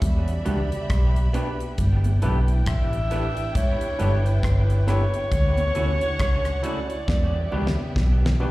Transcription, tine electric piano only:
0.45 D4 F#4 G4 B4
1.16 G4 B4
1.34 D4 F#4 G4 B4
2.22 D4 E4 A4 B4
3.11 D4 E4 A4 B4
3.36 A4 B4
3.99 D4 E4 A4 B4
4.69 A4 B4
4.87 D4 E4 A4 B4
5.75 E4 F#4 A4 C#5
6.62 E4 F#4 A4 C#5
6.89 A4 C#5
7.51 D4 F#4 G4 B4
8.22 G4 B4
8.40 D4 F#4 G4 B4

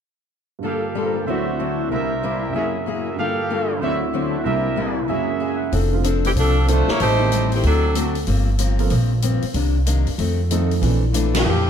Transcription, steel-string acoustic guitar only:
0.63 G3 A#3 F4 A4
0.95 G3 A#3 F4 A4
1.27 D3 F#3 C4 E4
1.59 D3 F#3 C4 E4
1.91 C3 G3 A#3 E4
2.23 C3 G3 A#3 E4
2.54 F#3 A#3 E4 G#4
2.86 F#3 A#3 E4 G#4
3.18 G3 A#3 F4 A4
3.50 G3 A#3 F4 A4
3.82 D3 F#3 C4 E4
4.13 D3 F#3 C4 E4
4.45 C3 G3 A#3 E4
4.76 C3 G3 A#3 E4
5.08 F#3 A#3 E4 G#4
5.40 F#3 A#3 E4 G#4
5.71 F3 C4 D4 A4
6.03 F3 C4 D4 A4
6.35 F3 C4 D4 A4
6.68 F3 C4 D4 A4
7.00 A2 G3 C4 D#4
7.31 A2 G3 C4 D#4
7.63 D3 A3 C4 F#4
7.95 D3 A3 C4 F#4
8.26 G2 F3 A#3 C4
8.58 G2 F3 A#3 C4
8.90 G2 F3 A#3 C4
9.22 G2 F3 A#3 C4
9.54 C3 D#3 A#3 D4
9.86 C3 D#3 A#3 D4
10.18 F2 D#3 A3 C4
10.50 F2 D#3 A3 C4
10.82 A#2 E3 A3 D4
11.13 A#2 E3 A3 D4
11.45 A#2 E3 A3 D4

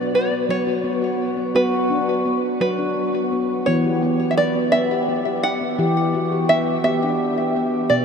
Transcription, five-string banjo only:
Already playing: B4
0.15 D5
0.50 C#5
1.56 B4
2.61 B4
3.66 C#5
4.31 E5
4.37 D5
4.72 E5
5.43 F#5
6.49 E5
6.84 E5
7.90 D5

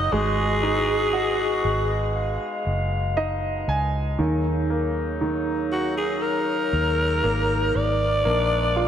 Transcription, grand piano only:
Already playing: F#4
0.12 G#3
0.63 D#4
1.13 F#4
3.17 D#4 D#5
3.69 G#5
4.19 D#3
4.70 A#3
5.21 D#3
7.23 A#3
8.25 A#3
8.76 F4

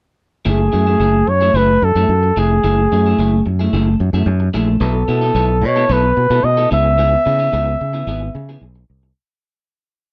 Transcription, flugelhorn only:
0.48 G#4
1.29 C#5
1.57 B4
1.84 A4
2.39 G#4
4.83 A4
5.66 C#5
5.93 B4
6.44 D#5
6.72 E5

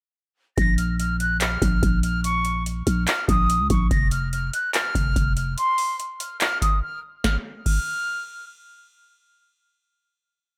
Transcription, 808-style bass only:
0.58 A#1
1.62 A#1
1.83 A#1
2.87 A#1
3.28 A#1
3.60 C#2
3.70 A#1
3.91 F1
4.95 F1
5.16 F1

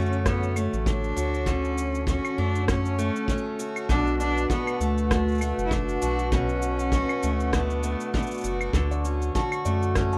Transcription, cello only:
Already playing: C#4
0.25 B3
0.56 A3
0.86 D4
1.47 C#4
2.08 C#4
2.38 D4
2.69 C#4
3.89 D4
4.20 D4
4.50 B3
4.81 A3
5.66 E4
5.73 D4
6.33 C#4
7.47 C#4
7.54 B3
8.14 B3

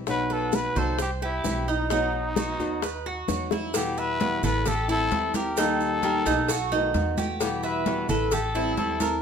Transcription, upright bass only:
Already playing: B1
0.76 C2
1.45 B1
2.59 D#2
3.28 E2
4.43 A1
5.12 D#2
6.26 B1
6.94 E2
8.09 A1
8.77 D#2

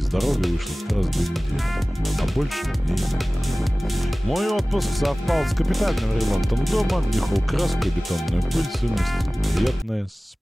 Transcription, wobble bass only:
Already playing: G#1
0.20 F1
0.90 F1
1.49 F1
1.95 G#1
2.18 F1
2.65 G1
2.74 F1
3.21 F1
3.57 G#1
3.90 F1
4.59 F1
4.95 F1
5.28 G#1
5.51 F1
5.97 F1
6.21 D#1
6.44 F1
6.90 F1
7.26 G#1
7.59 F1
8.28 F1
8.88 F1
9.34 G#1
9.57 F1

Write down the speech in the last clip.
С дорогой вышло как раз две недели. А больше мне и не надо. Мой отпуск совпал с капитальным ремонтом дома, нюхал краску и бетонную пыль, совместил приятное с